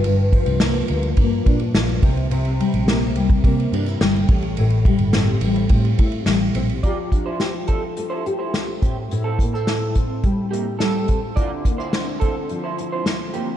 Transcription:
<<
  \new Staff \with { instrumentName = "Clean electric guitar" } { \time 4/4 \key a \phrygian \tempo 4 = 106 r1 | r1 | r1 | <f' d''>16 r8 <e' c''>8 r16 <c' a'>16 r8 <e' c''>16 r16 <e' c''>16 r8 <c' g'>16 r16 |
r16 <c' a'>16 r16 <c' a'>8. r4 <bes g'>16 r16 <c' a'>8. r16 | <f' d''>16 r8 <e' c''>8 r16 <c' a'>16 r8 <e' c''>16 r16 <e' c''>16 r8 <bes g'>16 r16 | }
  \new Staff \with { instrumentName = "Nylon-string guitar" } { \time 4/4 \key a \phrygian g,8 f8 bes8 f8 bes8 d'8 f8 c8 | c8 g8 bes8 g8 bes8 d'16 e'16 g8 a,8 | a,8 g8 c'8 g8 c'8 e'8 g8 c'8 | <f g'>8 d'8 g'8 d'8 a8 g'8 a8 a,8 |
<a, e'>8 bes16 c'16 e'8 c'8 g8 e'8 g8 c'8 | <d e'>8 bes16 c'16 e'8 c'8 f8 e'8 f8 c'8 | }
  \new Staff \with { instrumentName = "Fingered electric bass" } { \clef bass \time 4/4 \key a \phrygian g,,8. c,8. d,8 g,8 bes,8 bes,,8 c,8~ | c,8. bes,,8. c,8 c8 g,8 g,,8 a,,8~ | a,,8. g,,8. a,,8 a,8 a,8 a,,8 bes,,8 | r1 |
r1 | r1 | }
  \new DrumStaff \with { instrumentName = "Drums" } \drummode { \time 4/4 cymr8 <bd cymr>16 cymr16 <cymr sn>8 cymr16 cymr16 <bd cymr>8 <bd cymr>16 cymr16 <cymr sn>8 <bd cymr>16 cymr16 | cymr16 cymr16 cymr16 cymr16 <cymr sn>8 cymr16 <bd cymr>16 <bd cymr>16 cymr16 cymr16 cymr16 <cymr sn>16 cymr16 <bd cymr>16 cymr16 | cymr16 cymr16 <bd cymr>16 cymr16 <cymr sn>8 cymr16 cymr16 <bd cymr>16 cymr16 <bd cymr>16 cymr16 <cymr sn>8 cymr16 cymr16 | <hh bd>8 <hh bd>8 <hh sn>8 <hh bd>8 hh8 hh8 <hh sn>8 <hh bd>8 |
hh8 <hh bd>8 <hh sn>8 <hh bd>8 <hh bd>8 hh8 <hh sn>8 <hh bd>8 | <hh bd>8 <hh bd>8 <hh sn>8 <hh bd>8 hh8 hh8 <hh sn>8 hh8 | }
>>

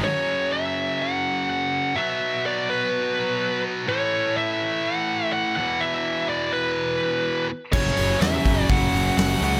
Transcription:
<<
  \new Staff \with { instrumentName = "Lead electric guitar" } { \time 4/4 \key fis \minor \tempo 4 = 125 cis''4 e''4 fis''4 fis''4 | e''4 d''8 b'2 r8 | cis''4 e''4 fis''4 fis''8 fis''8 | e''4 d''8 b'2 r8 |
cis''4 e''4 fis''4 fis''8 fis''8 | }
  \new Staff \with { instrumentName = "Distorted electric guitar" } { \clef bass \time 4/4 \key fis \minor <fis, cis fis>1 | <b, fis b>1 | <a, e a>2.~ <a, e a>8 <e, b, e>8~ | <e, b, e>2.~ <e, b, e>8 r8 |
<fis, cis fis>1 | }
  \new Staff \with { instrumentName = "Distorted electric guitar" } { \clef bass \time 4/4 \key fis \minor r1 | r1 | r1 | r1 |
<fis, cis fis>2.~ <fis, cis fis>8 <fis, cis fis>8 | }
  \new Staff \with { instrumentName = "Distorted electric guitar" } { \clef bass \time 4/4 \key fis \minor r1 | r1 | r1 | r1 |
<fis, cis fis>2 <fis, cis fis>2 | }
  \new Staff \with { instrumentName = "Picked electric bass" } { \clef bass \time 4/4 \key fis \minor r1 | r1 | r1 | r1 |
fis,,8 fis,,8 e,8 fis,,8 fis,,8 fis,,8 fis,,8 cis,8 | }
  \new DrumStaff \with { instrumentName = "Drums" } \drummode { \time 4/4 r4 r4 r4 r4 | r4 r4 r4 r4 | r4 r4 r4 r4 | r4 r4 r4 r4 |
<cymc bd>16 sn16 hho8 <hho sn>8 <hho bd>8 <hho bd>8 hho8 <hho sn>8 hho8 | }
>>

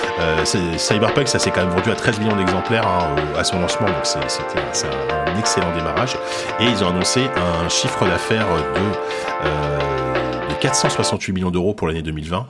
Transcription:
<<
  \new Staff \with { instrumentName = "Analog synth pad" } { \time 4/4 \key g \minor \tempo 4 = 172 << { a''1~ | a''1 | g''1~ | g''1 |
a''1~ | a''1~ | a''1~ | a''1 | } \\ { <bes g' f''>1~ | <bes g' f''>1~ | <bes g' f''>1~ | <bes g' f''>1 |
<f' c'' d''>1~ | <f' c'' d''>1~ | <f' c'' d''>1~ | <f' c'' d''>1 | } >> }
  \new Staff \with { instrumentName = "Vibraphone" } { \time 4/4 \key g \minor bes'4. r8 c''4 bes'8 d''8~ | d''4. r4. g''4 | f''2 d''2 | c''4. bes'4 f''4. |
d''4 c''4 c''4 d''4 | c''2. r8 a'8~ | a'2 c''4 r8 d''8 | c''2. r8 d''8 | }
  \new Staff \with { instrumentName = "Tine electric piano" } { \time 4/4 \key g \minor <bes d' f' a''>2~ <bes d' f' a''>8 <bes d' f' a'>4. | <bes d' f' a'>2~ <bes d' f' a'>8 <bes d' f' a'>4. | <bes d' f' a'>2~ <bes d' f' a'>8 <bes d' f' a'>4. | <bes d' f' a''>2~ <bes d' f' a''>8 <bes d' f' c''>4 <bes d' f' a'>8 |
<c' d' f' a'>2~ <c' d' f' a'>8 <c' d' f' a'>4. | <c' d' f' a'>2~ <c' d' f' a'>8 <c' d' f' a'>4. | <c' d' f' a'>2~ <c' d' f' a'>8 <c' d' f' a'>4. | <c' d' f' a'>2~ <c' d' f' a'>8 <c' d' f' a'>4. | }
  \new Staff \with { instrumentName = "Sub bass" } { \clef bass \time 4/4 \key g \minor g,,4. f,,2~ f,,8 | g,,8 g,,4 f,,2~ f,,8 | g,,4. f,,2~ f,,8 | g,,8 g,,4 f,,4~ f,,16 d,8 r8. |
d,,4. c,2~ c,8 | d,,8 d,,4 c,2~ c,8 | d,,4. c,2~ c,8 | d,,8 d,,4 c,8 r2 | }
  \new DrumStaff \with { instrumentName = "Drums" } \drummode { \time 4/4 <cymc hh bd cymr>8 <hh cymr tamb>8 <hh cymr sn>16 tamb16 <hh cymr tamb>8 <hh cymr>16 tamb16 <hh bd cymr tamb>8 <hh cymr sn>16 tamb16 <hho cymr tamb>8 | <hh bd cymr>16 tamb16 <hh cymr tamb>8 <hh cymr sn>16 tamb16 <hh cymr tamb>16 sn16 <hh cymr>16 tamb16 <hh bd cymr tamb>8 <hh cymr sn>16 tamb16 <hho cymr tamb>8 | <hh bd cymr>8 <hh cymr tamb>8 <hh cymr sn>16 tamb16 <hh cymr tamb>8 <hh cymr>16 tamb16 <hh bd cymr tamb>8 <hh cymr sn>16 tamb16 <hho cymr tamb>8 | <hh bd cymr>16 tamb16 <hh cymr tamb>8 <hh cymr sn>16 tamb16 <hh cymr tamb>16 sn16 <hh cymr>16 tamb16 <hh bd cymr tamb>8 <hh cymr sn>16 tamb16 <hho cymr tamb>8 |
<hh bd cymr>8 <hh cymr tamb>8 <hh cymr sn>16 tamb16 <hh cymr tamb>8 <hh cymr>16 tamb16 <hh bd cymr tamb>8 <hh cymr sn>16 tamb16 <hho cymr tamb>8 | <hh bd cymr>16 tamb16 <hh cymr tamb>8 <hh cymr sn>16 tamb16 <hh cymr tamb>16 sn16 <hh cymr>16 tamb16 <hh bd cymr tamb>8 <hh cymr sn>16 tamb16 <hho cymr tamb>8 | <hh bd cymr>8 <hh cymr tamb>8 <hh cymr sn>16 tamb16 <hh cymr tamb>8 <hh cymr>16 tamb16 <hh bd cymr tamb>8 <hh cymr sn>16 tamb16 <hho cymr tamb>8 | <hh bd cymr>16 tamb16 <hh cymr tamb>8 <hh cymr sn>16 tamb16 <hh cymr tamb>16 sn16 <hh cymr>16 tamb16 <hh cymr tamb>8 <hh cymr sn>16 tamb16 <hho cymr tamb>8 | }
>>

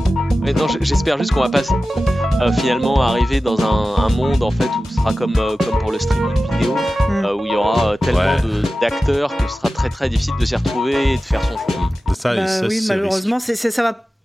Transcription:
<<
  \new Staff \with { instrumentName = "Hollow-body jazz guitar" } { \time 4/4 \key fis \mixolydian \tempo 4 = 119 r16 <e' gis' ais'>16 r8 <e' gis' ais'>16 r8 <e' gis' ais'>16 r8 <e' gis' cis''>16 r8 <e' gis' ais'>16 r8 | r16 <e' gis' cis''>16 r8 <e' gis' ais'>16 r8 <e' gis' ais'>16 <e' gis' ais'>8 r8 <e' gis' ais'>16 r8 <e' gis' ais'>16 | r16 <e' gis' ais'>8 r16 <e' gis' ais'>16 r8 <e' gis' ais'>16 r8 <e' gis' cis''>16 r8 <e' gis' ais'>16 r8 | r16 <e' gis' cis''>8 r16 <e' gis' ais'>16 r8 <e' gis' ais'>16 r8. <e' gis' ais'>16 <e' gis' ais'>16 r8 <e' gis' ais'>16 |
r16 <e' gis' ais'>16 r8 <e' gis' ais'>16 r8 <e' gis' ais'>16 r8 <e' gis' cis''>16 r8 <e' gis' ais'>16 r8 | r16 <e' gis' cis''>16 r8 <e' gis' ais'>8 r16 <e' gis' ais'>16 r8. <e' gis' ais'>16 <e' gis' ais'>16 r8 <e' gis' ais'>16 | }
  \new Staff \with { instrumentName = "Reed electric piano" } { \time 4/4 \key fis \mixolydian e'4.~ e'16 r4 r16 \tuplet 3/2 { cis''8 a'8 cis''8 } | \tuplet 3/2 { cis''8 e''8 fis''8 e''8 bis'8 cis''8~ } cis''16 r4. r16 | r2. \tuplet 3/2 { cis''8 a'8 ais'8 } | \tuplet 3/2 { ais'8 bis'8 cis''8 bis'8 cis''8 cis''8~ } cis''16 r16 cis''16 bis'16 ais'8 r8 |
r1 | r1 | }
  \new Staff \with { instrumentName = "Reed electric piano" } { \clef bass \time 4/4 \key fis \mixolydian r8 <e gis ais>8 r4. <e gis ais>8 r4 | r8 <e gis ais>4. r4 <e gis ais>8 r8 | <e gis ais>2 <e gis ais>8 r4. | <e gis ais>4. r2 r8 |
r1 | r1 | }
  \new Staff \with { instrumentName = "Horn section" } { \time 4/4 \key fis \mixolydian r1 | r1 | r1 | r8. <e cis' ais'>16 r16 <e cis' ais'>8 r2 r16 |
r4. <e cis' ais'>16 r8 <e cis' ais'>8 r4 r16 | r4. <e cis' ais'>16 r8 <e cis' ais'>8 r4 r16 | }
  \new Staff \with { instrumentName = "Clean electric guitar" } { \time 4/4 \key fis \mixolydian fis16 r16 ais16 r8 ais16 r16 fis16 r16 a16 r16 ais16 r16 fis16 r16 ais16 | fis16 r8 ais16 r8 a16 r16 fis16 r8 ais16 r16 fis16 r16 ais16 | r1 | r1 |
r1 | r1 | }
  \new Staff \with { instrumentName = "Fingered electric bass" } { \clef bass \time 4/4 \key fis \mixolydian fis,,8. ais,,16 r8 cis,8 r4 r16 ais,,16 r16 eis,,16 | fis,,8. ais,,16 r8. fis,,16 r4 r16 e,,16 r16 eis,,16 | fis,,8. ais,,16 r8. fis,,16 r4 r16 e,,16 r16 eis,,16 | fis,,8. ais,,16 r8. fis,,16 r4 r16 e,,16 r16 eis,,16 |
fis,,8. ais,,16 r8. fis,,16 r4 r16 e,,16 r16 eis,,16 | fis,,8. ais,,16 r8. fis,,16 r4 r16 e,,16 r16 eis,,16 | }
  \new DrumStaff \with { instrumentName = "Drums" } \drummode { \time 4/4 <hh bd>8 <hh bd>16 sn16 <hh sn>8 hh16 <hh bd>16 hh8 <hh bd>16 hh16 <hh sn>16 bd16 hho16 sn16 | <hh bd>8 <hh bd>16 sn16 <hh sn>8 hh16 bd16 hh16 bd16 <hh bd>16 hh16 <hh sn>16 bd16 hho16 bd16 | <hh bd>8 <hh bd>16 sn16 <hh sn>8 hh16 <hh bd>16 hh8 <hh bd>16 hh16 <hh sn>16 bd16 hho8 | <hh bd>8 <hh bd>16 sn16 <hh sn>8 hh16 <hh bd>16 r4 r16 sn8 sn16 |
<hh bd>8 <hh bd>16 sn16 <hh sn>8 hh16 <hh bd>16 hh8 <hh bd>8 <hh sn>16 bd16 hh8 | <hh bd>8 <hh bd>16 sn16 <hh sn>8 hh16 bd16 hh16 bd16 <hh bd>16 hh16 <hh sn>16 bd16 hh16 bd16 | }
>>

